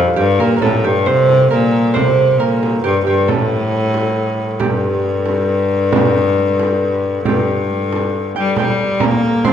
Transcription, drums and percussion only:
0.62 frame drum
1.06 frame drum
1.29 frame drum
1.73 frame drum
1.96 frame drum
2.63 frame drum
3.06 frame drum
3.29 frame drum
3.72 frame drum
3.94 frame drum
4.39 frame drum
4.60 frame drum
5.05 frame drum
5.26 frame drum
5.71 frame drum
5.93 frame drum
6.38 frame drum
6.60 frame drum
7.04 frame drum
7.25 frame drum
7.48 frame drum
7.93 frame drum
8.36 frame drum
8.57 frame drum
8.78 frame drum
9.00 frame drum
9.23 frame drum
9.45 frame drum

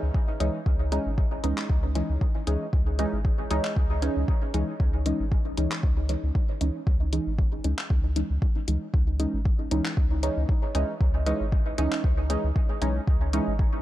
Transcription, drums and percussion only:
0.14 kick
0.40 closed hi-hat
0.66 kick
0.92 closed hi-hat
1.18 kick
1.44 closed hi-hat
1.58 clap
1.70 kick
1.95 closed hi-hat
2.21 kick
2.47 closed hi-hat
2.73 kick
2.99 closed hi-hat
3.25 kick
3.51 closed hi-hat
3.65 clap
3.76 kick
4.02 closed hi-hat
4.28 kick
4.54 closed hi-hat
4.80 kick
5.06 closed hi-hat
5.32 kick
5.57 closed hi-hat
5.72 clap
5.83 kick
6.09 closed hi-hat
6.35 kick
6.61 closed hi-hat
6.87 kick
7.13 closed hi-hat
7.39 kick
7.64 closed hi-hat
7.78 clap
7.90 kick
8.16 closed hi-hat
8.42 kick
8.68 closed hi-hat
8.94 kick
9.20 closed hi-hat
9.45 kick
9.71 closed hi-hat
9.85 clap
9.97 kick
10.23 closed hi-hat
10.49 kick
10.75 closed hi-hat
11.01 kick
11.26 closed hi-hat
11.52 kick
11.78 closed hi-hat
11.92 clap
12.04 kick
12.30 closed hi-hat
12.56 kick
12.82 closed hi-hat
13.07 kick
13.33 closed hi-hat
13.59 kick

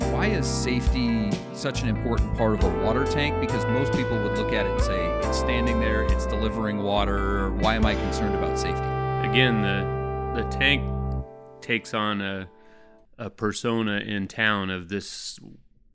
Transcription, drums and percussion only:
0.00 closed hi-hat
0.45 closed hi-hat
0.87 kick, closed hi-hat
1.31 snare, closed hi-hat
1.74 closed hi-hat
2.17 kick, closed hi-hat
2.61 kick, closed hi-hat
3.06 closed hi-hat
3.49 closed hi-hat
3.93 snare, closed hi-hat
4.36 closed hi-hat
4.79 kick, closed hi-hat
5.22 closed hi-hat
5.67 closed hi-hat
6.09 kick, closed hi-hat
7.63 snare
7.82 kick, crash

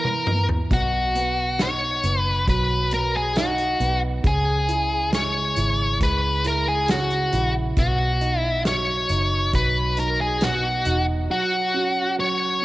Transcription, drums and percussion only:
0.05 mid tom
0.27 mid tom
0.49 floor tom
0.71 kick, closed hi-hat
1.15 closed hi-hat
1.59 snare, closed hi-hat
2.03 closed hi-hat
2.47 kick, closed hi-hat
2.91 closed hi-hat
3.36 snare, closed hi-hat
3.58 closed hi-hat
3.80 closed hi-hat
4.24 kick, closed hi-hat
4.69 closed hi-hat
5.13 snare, closed hi-hat
5.56 closed hi-hat
6.00 kick, closed hi-hat
6.44 closed hi-hat
6.88 snare, closed hi-hat
7.10 closed hi-hat
7.33 closed hi-hat
7.77 kick, closed hi-hat
8.21 closed hi-hat
8.65 snare, closed hi-hat
9.09 closed hi-hat
9.53 kick, closed hi-hat
9.97 closed hi-hat
10.41 snare, closed hi-hat
10.85 closed hi-hat

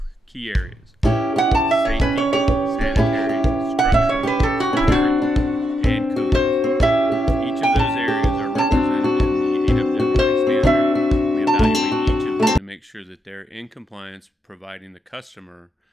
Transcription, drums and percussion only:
0.55 kick
1.03 kick
1.51 kick
2.00 kick
2.48 kick
2.96 kick
3.44 kick
3.92 kick
4.40 kick
4.88 kick
5.36 kick
5.84 kick
6.32 kick
6.80 kick
7.28 kick
7.76 kick
8.24 kick
8.72 kick
9.20 kick
9.68 kick
10.16 kick
10.64 kick
11.11 kick
11.59 kick
12.07 kick

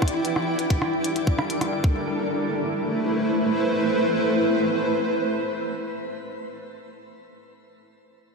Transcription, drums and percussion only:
0.02 kick, cross-stick
0.08 closed hi-hat
0.25 closed hi-hat
0.36 cross-stick
0.59 closed hi-hat
0.70 kick, closed hi-hat
0.82 cross-stick
1.04 closed hi-hat
1.16 closed hi-hat
1.27 kick
1.39 cross-stick
1.50 closed hi-hat
1.61 cross-stick, closed hi-hat
1.84 kick

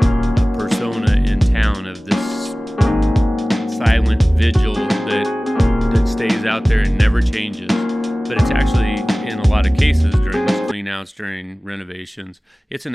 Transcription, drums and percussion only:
0.02 kick, closed hi-hat
0.23 closed hi-hat
0.37 kick, closed hi-hat
0.59 closed hi-hat
0.71 snare, closed hi-hat
0.92 snare, closed hi-hat
1.07 kick, closed hi-hat
1.27 closed hi-hat
1.41 kick, closed hi-hat
1.63 closed hi-hat
1.75 closed hi-hat
1.95 closed hi-hat
2.11 snare, closed hi-hat
2.31 closed hi-hat
2.46 closed hi-hat
2.67 closed hi-hat
2.81 kick, closed hi-hat
3.02 closed hi-hat
3.16 kick, closed hi-hat
3.39 closed hi-hat
3.51 snare, closed hi-hat
3.72 closed hi-hat
3.86 kick, closed hi-hat
4.06 closed hi-hat
4.20 kick, closed hi-hat
4.42 closed hi-hat
4.54 kick, closed hi-hat
4.74 snare, closed hi-hat
4.90 snare, closed hi-hat
5.10 closed hi-hat
5.25 closed hi-hat
5.46 closed hi-hat
5.60 kick, closed hi-hat
5.81 closed hi-hat
5.95 kick, closed hi-hat
6.18 closed hi-hat
6.30 snare, closed hi-hat
6.50 snare, closed hi-hat
6.65 kick, closed hi-hat
6.85 closed hi-hat
7.00 kick, closed hi-hat
7.21 closed hi-hat
7.33 closed hi-hat
7.53 closed hi-hat
7.69 snare, closed hi-hat
7.89 closed hi-hat
8.04 closed hi-hat
8.25 closed hi-hat
8.39 kick, closed hi-hat
8.60 closed hi-hat
8.74 kick, closed hi-hat
8.97 closed hi-hat
9.09 snare, closed hi-hat
9.30 closed hi-hat
9.44 kick, closed hi-hat
9.64 closed hi-hat
9.79 kick, closed hi-hat
10.00 closed hi-hat
10.12 kick, closed hi-hat
10.32 snare, closed hi-hat
10.48 snare, closed hi-hat
10.68 closed hi-hat

